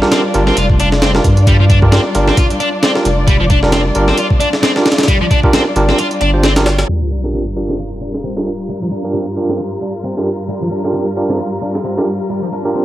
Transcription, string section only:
0.00 6.85 G3 medium
0.00 6.85 D4 medium
0.00 6.85 F4 medium
0.00 6.87 D5 medium
6.90 12.84 G2 medium
6.90 12.84 G3 medium
6.90 12.84 F4 medium
6.90 12.84 A#4 medium

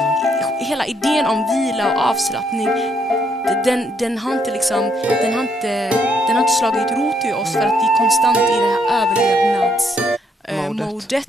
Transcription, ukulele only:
0.00 0.21 C4 soft
0.00 0.22 E4 soft
0.00 0.21 E5 soft
0.22 1.02 C4 medium
0.22 1.02 E4 medium
0.22 1.01 G4 medium
0.22 1.02 E5 medium
1.02 1.49 C4 medium
1.02 1.49 E4 soft
1.02 1.49 G4 medium
1.02 1.47 E5 medium
1.49 1.82 C4 soft
1.49 1.84 E4 soft
1.49 1.84 E5 soft
1.83 2.65 C4 medium
1.83 2.64 G4 medium
1.83 2.66 A4 medium
1.83 2.66 F5 medium
2.65 3.11 C4 medium
2.65 3.11 G4 medium
2.65 3.10 A4 medium
2.65 3.09 F5 medium
3.10 3.44 C4 soft
3.10 3.45 A4 soft
3.10 3.45 F5 medium
3.44 4.27 C4 medium
3.44 4.27 G4 medium
3.44 4.29 A4 medium
3.44 4.28 F5 medium
4.27 4.74 C4 medium
4.27 4.74 G4 medium
4.27 4.73 A4 medium
4.27 4.72 F5 medium
4.73 5.07 C4 soft
4.73 5.07 A4 medium
4.73 5.08 F5 medium
5.07 5.89 C4 medium
5.07 5.88 G4 medium
5.07 5.90 A4 medium
5.07 5.91 F5 medium
5.89 6.37 C4 medium
5.89 6.37 G4 medium
5.89 6.37 A4 medium
5.89 6.36 F5 medium
6.37 6.72 C4 soft
6.37 6.72 A4 soft
6.37 6.72 F5 soft
6.72 7.53 C4 medium
6.72 7.52 G4 medium
6.72 7.53 A4 medium
6.72 7.55 F5 medium
7.53 8.00 C4 medium
7.53 8.00 G4 medium
7.53 7.99 A4 medium
7.53 7.98 F5 medium
7.99 8.35 C4 soft
7.99 8.35 A4 soft
7.99 8.35 F5 soft
8.35 9.16 F4 medium
8.35 9.17 A#4 medium
8.35 9.15 D5 medium
8.35 9.17 F5 medium
9.16 9.63 F4 medium
9.16 9.62 A#4 medium
9.16 9.63 D5 medium
9.16 9.61 F5 medium
9.62 9.98 F4 soft
9.62 9.98 A#4 soft
9.62 9.97 F5 medium
9.98 10.18 F4 medium
9.98 10.18 A#4 medium
9.98 10.18 D5 soft

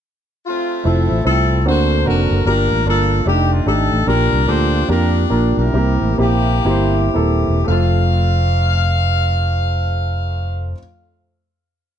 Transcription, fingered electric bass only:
0.85 1.07 F1 medium
1.10 1.23 A1 medium
1.25 1.66 C2 medium
1.66 2.07 D2 medium
2.05 2.27 F1 medium
2.31 2.43 F#1 medium
2.45 2.67 G1 medium
2.71 2.84 A1 medium
2.86 3.20 G1 medium
3.26 3.60 F1 medium
3.66 3.88 G#1 medium
3.92 4.05 A1 medium
4.07 4.29 A#1 medium
4.33 4.45 C2 medium
4.48 4.83 D2 medium
4.89 5.24 F2 medium
5.30 5.54 A#1 medium
5.57 5.71 B1 medium
5.74 5.98 C2 medium
6.02 6.16 A1 medium
6.19 6.59 A#1 medium
6.65 7.08 G1 medium
7.16 7.44 D#1 medium
7.48 7.65 E1 medium
7.68 10.73 F1 medium

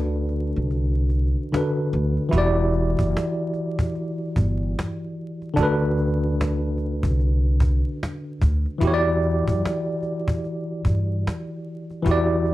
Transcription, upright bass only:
0.00 0.52 D2 loud
0.56 1.33 C2 medium
1.93 2.16 D2 medium
2.33 2.95 E1 loud
2.99 3.13 F#1 medium
4.36 4.73 G1 medium
5.57 7.00 D2 medium
7.04 7.81 C2 medium
8.42 8.65 D2 medium
8.82 9.43 E2 loud
9.48 9.62 F#2 medium
10.85 11.22 G2 medium
12.06 12.53 E2 loud

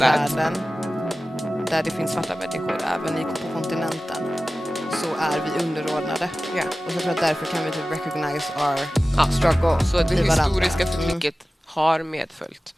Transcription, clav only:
0.45 2.65 A3 medium
0.45 2.65 C#4 medium
0.45 2.65 E4 medium
0.45 2.65 G#4 loud
2.69 4.89 A3 medium
2.69 4.89 C#4 medium
2.69 4.89 E4 medium
2.69 4.89 G#4 loud
4.93 7.13 A3 medium
4.93 7.13 C#4 medium
4.93 7.13 E4 medium
4.93 7.13 G#4 loud
7.17 7.84 A3 loud
7.17 7.84 C#4 medium
7.17 7.84 E4 medium
7.17 7.84 G#4 loud
9.42 11.13 A3 medium
9.42 11.13 C#4 medium
9.42 11.13 E4 medium
9.42 11.13 G#4 loud

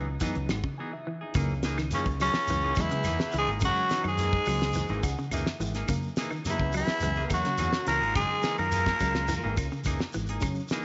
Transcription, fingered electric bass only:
0.00 0.16 C#2 medium
0.36 0.47 C#2 medium
0.51 0.62 G#1 medium
1.35 1.91 C#2 loud
2.06 2.29 C#2 medium
2.36 muted fingered electric bass stroke soft
2.50 2.72 C#2 medium
2.77 2.88 E2 medium
2.94 muted fingered electric bass stroke soft
3.07 3.18 E2 medium
3.34 3.45 C#2 medium
3.48 3.70 G#1 medium
4.04 4.38 F#2 medium
4.47 4.81 C#2 medium
4.89 5.01 G#1 medium
5.03 5.15 C#2 medium
5.31 5.43 C#2 medium
5.60 5.82 G#1 medium
6.60 6.82 C#2 medium
7.03 7.25 C#2 medium
7.30 7.41 E2 medium
7.45 muted fingered electric bass stroke soft
7.60 7.71 E2 medium
7.87 7.99 C#2 loud
8.02 8.24 G#1 medium
8.59 8.92 F#2 medium
9.01 9.34 C#2 medium
9.45 9.55 G#1 loud
9.57 9.68 C#2 medium
9.86 9.97 C#2 medium
10.16 10.38 G#1 medium

